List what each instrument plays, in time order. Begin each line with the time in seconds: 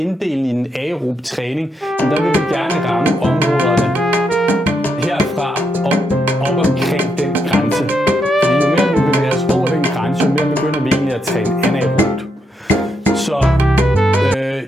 1.82 trumpet G4
1.98 grand piano D3 D4 D5, high bongo, high conga, maracas
2.16 trumpet A4, high bongo, high conga, high timbale
2.34 grand piano G3 G4 C5, trumpet G4, high bongo, high conga, high timbale, low timbale, claves, maracas
2.53 trumpet E4, high bongo, high conga, maracas
2.70 grand piano F3 F4 G4, trumpet F4, high bongo, high conga, high timbale, maracas
2.88 grand piano F3 F4 G4, high bongo, high conga
3.06 high bongo, low bongo, high conga, high timbale, low timbale, claves, maracas
3.24 grand piano C3 C4 C5, trumpet E4, high conga, maracas
3.40 trumpet F4, high bongo, high conga, high timbale, claves, maracas
3.59 grand piano F3 F4 G4, high bongo, high conga, high timbale, maracas
3.77 grand piano C3 C4 C5, high bongo, high conga, low timbale, maracas
3.95 grand piano F3 F4 G#4, trumpet G#4, high bongo, high timbale, maracas
4.13 high bongo, high conga, high timbale, claves, maracas
4.29 grand piano F3 F4 G#4, trumpet A#4, high bongo, high conga, maracas
4.48 high bongo, low bongo, high conga, high timbale, low timbale, maracas
4.66 grand piano D3 D4 D5, high conga, high timbale, claves, maracas
4.84 grand piano D3 D4 D5, high bongo, high conga, maracas
5.02 high bongo, high conga, high timbale, maracas
5.20 grand piano G3 G4 C5, high bongo, high conga, high timbale, low timbale, claves, maracas
5.38 high bongo, high conga, maracas
5.56 grand piano F3 F4 G4, high bongo, high conga, high timbale, maracas
5.74 grand piano F3 F4 G4, high bongo, high conga, maracas
5.91 high bongo, low bongo, high conga, high timbale, low timbale, claves, maracas
6.10 grand piano C3 C4 C5, high conga, maracas
6.28 high bongo, high conga, high timbale, claves, maracas
6.45 grand piano F3 F4 G4, high bongo, high conga, high timbale, maracas
6.63 grand piano C3 C4 C5, high bongo, high conga, low timbale, maracas
6.82 grand piano F3 F4 G#4, high bongo, high timbale, maracas
6.99 high bongo, high conga, high timbale, claves, maracas
7.18 grand piano F3 F4 G#4, high conga, maracas
7.35 high conga, high timbale, low timbale, maracas
7.53 grand piano D3 D4 D5, low bongo, high conga, high timbale, claves, maracas
7.71 grand piano D3 D4 D5, trumpet B4, high bongo, high conga, maracas
7.88 trumpet C5, high bongo, high conga, high timbale, maracas
8.07 grand piano G3 G4 C5, high bongo, high conga, high timbale, low timbale, claves, maracas
8.22 trumpet D5, high bongo, high conga, maracas
8.42 grand piano F3 F4 G4, high bongo, high conga, high timbale, maracas
8.60 grand piano F3 F4 G4, high bongo, high conga, maracas
8.77 trumpet B4, high bongo, low bongo, high conga, high timbale, low timbale, claves, maracas
8.94 grand piano C3 C4 C5, trumpet A4, high conga, maracas
9.13 high bongo, high conga, high timbale, claves, maracas
9.31 grand piano F3 F4 G4, high bongo, high conga, high timbale, maracas
9.49 grand piano C3 C4 C5, high bongo, high conga, low timbale, maracas
9.67 grand piano F3 F4 G#4, high bongo, high timbale, maracas
9.84 high bongo, high conga, high timbale, claves, maracas
10.02 grand piano F3 F4 G#4, high bongo, high conga
10.20 high bongo, low bongo, high conga, high timbale, low timbale, maracas
10.38 grand piano D3 D4 D5, high timbale, claves, maracas
10.55 grand piano D3 D4 D5, high bongo, high conga, maracas
10.74 high bongo, high conga, high timbale
10.91 grand piano G3 G4 C5, high bongo, high conga, high timbale, low timbale, claves, maracas
11.10 high bongo, high conga, maracas
11.27 grand piano F3 F4 G4, high bongo, high conga, high timbale, maracas
11.45 grand piano F3 F4 G4, high bongo, high conga, maracas
11.63 high bongo, low bongo, high conga, high timbale, low timbale, claves, maracas
11.81 grand piano C3 C4 C5, maracas
11.98 grand piano F4 G4 A4, high bongo, high conga, high timbale, claves, maracas
12.70 grand piano F4 G#4 A#4, high bongo, high conga, high timbale, claves, maracas
13.06 grand piano F4 G#4 A#4, high bongo, high conga, high timbale, claves, maracas
13.41 fingered electric bass C2, grand piano E3 E4, trumpet E4, high bongo, high conga, maracas
13.59 trumpet G4, high bongo, high conga, high timbale
13.78 grand piano G3 G4, trumpet B4, high bongo, high conga, high timbale, low timbale, claves, maracas
13.94 fingered electric bass G2, grand piano B3 B4, trumpet A4, high bongo, high conga, maracas
14.13 trumpet B4, high bongo, high conga, high timbale, maracas
14.31 high conga, maracas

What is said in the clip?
inddelen i en aerob træning. Jamen der vil vi gerne ramme områderne herfra og op omkring den grænse. Fordi jo mere vi bevæger os over den grænse, jo mere begynder vi egentlig at træne anaerobt. Så øh,